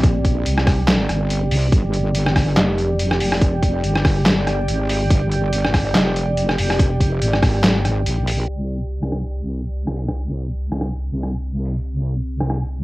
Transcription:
Already playing: A#1 C4 G4 D5
0.03 kick, closed hi-hat
0.25 kick, closed hi-hat
0.46 C2, closed hi-hat
0.58 cross-stick
0.67 kick, cross-stick, open hi-hat
0.88 snare, clap, closed hi-hat
1.09 G1, cross-stick, closed hi-hat
1.30 closed hi-hat
1.51 C2, open hi-hat
1.72 G1 D5 G5, kick, closed hi-hat
1.94 closed hi-hat
2.15 closed hi-hat
2.27 cross-stick
2.36 kick, cross-stick, open hi-hat
2.57 F1, snare, clap, closed hi-hat
2.78 closed hi-hat
2.99 closed hi-hat
3.11 cross-stick
3.20 F1, open hi-hat
3.32 cross-stick
3.41 kick, closed hi-hat
3.63 kick, closed hi-hat
3.84 G1, closed hi-hat
3.95 cross-stick
4.05 kick, cross-stick, open hi-hat
4.26 snare, clap, closed hi-hat
4.47 cross-stick, closed hi-hat
4.68 G#1, closed hi-hat
4.89 open hi-hat
5.10 G1, kick, closed hi-hat
5.32 closed hi-hat
5.53 closed hi-hat
5.64 cross-stick
5.74 kick, cross-stick, open hi-hat
5.95 F1, snare, clap, closed hi-hat
6.16 closed hi-hat
6.37 closed hi-hat
6.49 cross-stick
6.58 F1, open hi-hat
6.70 cross-stick
6.79 kick, closed hi-hat
7.00 kick, closed hi-hat
7.22 G#1, closed hi-hat
7.34 cross-stick
7.43 kick, cross-stick, open hi-hat
7.64 snare, clap, closed hi-hat
7.85 cross-stick, closed hi-hat
8.06 A#1, closed hi-hat
8.27 open hi-hat
8.49 C2 C4 G4 D5
9.03 cross-stick
9.12 cross-stick, open hi-hat
9.87 cross-stick
9.96 open hi-hat
10.08 cross-stick
10.72 cross-stick
10.81 cross-stick, open hi-hat
11.23 cross-stick
11.65 open hi-hat
12.41 cross-stick
12.50 cross-stick, open hi-hat

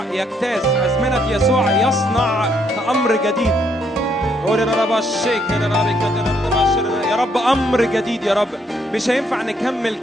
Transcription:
0.57 E5
0.63 C2 C4 D5
1.15 G4 E5
1.40 G2 C4
1.66 E4 G5
1.92 G4
2.17 A2 E5
2.44 E4
2.69 C#5
2.94 C#4 C#5
3.44 E2 E4
3.96 E2 C#4
4.21 D2
4.47 F4
4.73 D4 D5
5.23 A4 F5
5.49 A1 D4
5.74 F4 A5
6.00 A4
6.26 G1 A5
6.51 G4 G5
7.03 D4 A5
7.53 D2 G4 G5
8.05 D4
8.29 G1
8.55 G4

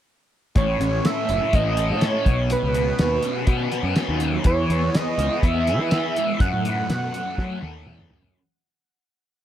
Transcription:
0.56 A1 A2 C#5, kick, closed hi-hat
0.80 A1 C#4, closed hi-hat
1.05 A4 E5, snare, closed hi-hat
1.29 F#1 E4, closed hi-hat
1.53 A1 C#4 D#5, kick, closed hi-hat
1.77 A4, closed hi-hat
1.90 A2
2.01 E4 C#5, snare, closed hi-hat
2.26 B1 B2, kick, closed hi-hat
2.50 B2 B4, closed hi-hat
2.63 C#2
2.75 B3, closed hi-hat
2.99 D#2 F#4, snare, closed hi-hat
3.23 C#4, closed hi-hat
3.47 B2 B3, kick, closed hi-hat
3.72 F#4, snare, closed hi-hat
3.83 F#2
3.96 C#4, snare, closed hi-hat
4.09 D#2
4.20 F#3, closed hi-hat
4.44 E2 E3 C#5, kick, closed hi-hat
4.70 E2 B3, closed hi-hat
4.95 G#4 D#5, snare, closed hi-hat
5.18 C#2 E4, closed hi-hat
5.43 E2 B3 E5, kick, closed hi-hat
5.67 G#4, snare, closed hi-hat
5.79 E3
5.91 E4, snare, closed hi-hat
6.16 G#3, closed hi-hat
6.40 F#2 F#5, kick, closed hi-hat
6.53 A2
6.65 A3, closed hi-hat
6.90 B2 A4, snare, closed hi-hat
7.14 C#4, closed hi-hat
7.38 F#3 A3, kick, snare
7.62 D#2 A4, high tom
7.86 E2 C#4, mid tom
7.99 mid tom
8.11 F#2 F#3, floor tom
8.23 floor tom

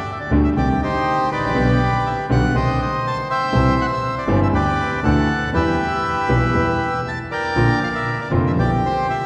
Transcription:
Already playing: D5 E5
0.12 E5
0.20 D5
0.31 D2 D3 G3 A3 G4
0.44 E5
0.57 C2 C3 D#3 G3 C4 G4 D5
0.82 D#4 G4 C5
1.31 A1 G4 B4 D5
1.38 G#1
1.43 A1
1.49 A#1
1.55 B1 B2 D3 G3 B3 G4
2.06 E5
2.29 B1 B2 D3 G3 B3 G4 F#5
2.54 C2 C3 D#3 G3 C4 G4 C5 D#5 G5
2.82 D#5
3.07 A5
3.30 C5 E5 G5
3.53 C2 C3 E3 G3 C4 G4
3.81 F#5
3.93 E5
4.18 D5
4.27 G1 G2 E3 G3 C4 G4
4.43 E5
4.53 D2 D3 G3 B3 G4 B4 D5
5.03 D2 D3 E3 A3 D4 F#4 A4 F#5
5.53 E2 E3 G3 B3 G4 B4 E5
6.28 B1 B2 E3 G3 B3 G4
6.54 E2 E3 G3 B3 G4
7.08 A5
7.31 A#4 D5 G5
7.56 A#1 A#2 D3 F3 A#3 F4
7.84 F5
7.95 E5
8.21 D5
8.31 F1 F2 D3 F3 A#3 F4
8.47 E5
8.57 B1 B2 D3 G3 B3 E4 G4 D5
8.86 C5
9.10 E5

